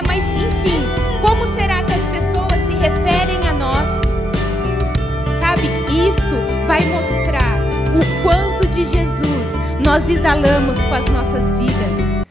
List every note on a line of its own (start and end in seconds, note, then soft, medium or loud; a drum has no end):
0.00 0.36 D4 soft
0.00 0.39 E4 medium
0.00 0.12 A4 medium
0.04 0.32 E1 loud
0.04 2.50 E3 medium
0.04 4.91 G3 medium
0.04 0.68 G4 medium
0.04 12.24 E5 medium
0.04 4.91 F#5 medium
0.04 7.36 D6 medium
0.04 kick medium
0.04 floor tom medium
0.04 crash medium
0.35 0.62 E1 loud
0.35 1.89 D4 soft
0.51 floor tom soft
0.66 0.93 E1 loud
0.66 1.58 F#4 soft
0.66 1.16 B4 medium
0.66 snare medium
0.97 1.24 E1 medium
0.97 3.41 B4 medium
0.97 floor tom medium
1.16 1.29 A4 medium
1.27 1.55 E1 loud
1.27 3.73 G3 medium
1.27 1.91 A4 medium
1.27 kick medium
1.27 floor tom medium
1.58 1.85 E1 loud
1.88 2.16 G1 medium
1.88 2.80 D4 medium
1.88 2.33 G4 medium
1.88 snare medium
2.20 2.51 F#1 medium
2.34 floor tom medium
2.49 2.77 E1 loud
2.49 5.29 E3 medium
2.49 3.14 G4 medium
2.49 kick medium
2.49 floor tom medium
2.80 3.07 E1 medium
2.80 4.34 D4 soft
2.96 floor tom soft
3.11 3.38 E1 medium
3.11 4.03 F#4 medium
3.11 3.75 B4 medium
3.11 snare medium
3.42 3.69 E1 medium
3.42 5.01 B4 medium
3.42 floor tom medium
3.72 3.99 E1 medium
3.72 5.90 G3 medium
3.72 4.36 A4 medium
3.72 floor tom medium
4.03 4.30 E1 loud
4.03 kick medium
4.34 4.61 G1 medium
4.34 5.26 D4 medium
4.34 4.78 G4 medium
4.34 snare medium
4.64 4.91 B1 medium
4.64 5.01 F#4 soft
4.80 floor tom medium
4.95 5.22 C2 loud
4.95 9.81 A4 medium
4.95 5.57 A4 medium
4.95 9.81 A5 medium
4.95 kick medium
4.95 floor tom loud
5.26 5.53 C2 medium
5.26 6.79 D4 medium
5.41 floor tom medium
5.56 5.83 C2 loud
5.56 6.48 E4 soft
5.56 6.19 A4 medium
5.56 snare medium
5.87 6.14 C2 medium
5.87 8.31 A4 medium
5.87 floor tom medium
6.18 6.45 C2 loud
6.18 8.62 G3 medium
6.18 6.81 G4 medium
6.18 kick medium
6.18 floor tom medium
6.48 6.75 C2 loud
6.48 7.09 E4 soft
6.79 7.06 E2 medium
6.79 7.71 D4 medium
6.79 7.23 C5 medium
6.79 snare medium
7.10 7.37 B1 medium
7.10 8.01 E4 soft
7.25 floor tom soft
7.40 7.67 C2 medium
7.40 9.85 C3 medium
7.40 8.04 G4 medium
7.40 9.82 E6 medium
7.40 kick medium
7.40 floor tom medium
7.71 7.98 C2 medium
7.71 9.23 D4 soft
7.86 floor tom soft
8.01 8.28 C2 medium
8.01 8.93 E4 soft
8.01 8.65 B4 medium
8.01 snare medium
8.32 8.59 C2 medium
8.32 9.91 A4 medium
8.32 kick medium
8.32 floor tom medium
8.62 8.89 C2 loud
8.62 11.07 G3 medium
8.62 9.51 A4 medium
8.62 kick medium
8.62 floor tom medium
8.93 9.20 C2 loud
8.93 9.54 E4 soft
8.93 kick medium
9.23 9.50 E2 medium
9.23 10.15 D4 medium
9.23 snare medium
9.54 9.81 D2 medium
9.54 10.19 E4 soft
9.84 10.12 E1 loud
9.84 12.24 E3 medium
9.84 12.24 G3 medium
9.84 10.49 G4 medium
9.84 12.24 F#5 medium
9.84 12.24 D6 medium
9.84 kick medium
9.84 floor tom medium
10.15 10.42 E1 medium
10.15 11.68 D4 soft
10.31 floor tom medium
10.45 10.73 E1 loud
10.45 10.75 B4 medium
10.45 snare medium
10.76 11.03 E1 medium
10.76 11.09 A4 medium
10.76 12.24 B4 medium
10.76 floor tom medium
11.06 11.34 E1 loud
11.06 12.24 G3 medium
11.06 11.96 G4 medium
11.06 kick medium
11.06 floor tom medium
11.37 11.65 E1 loud
11.68 11.95 G1 medium
11.68 12.24 D4 medium
11.68 snare medium
11.99 12.24 F#1 medium
11.99 12.24 F#4 medium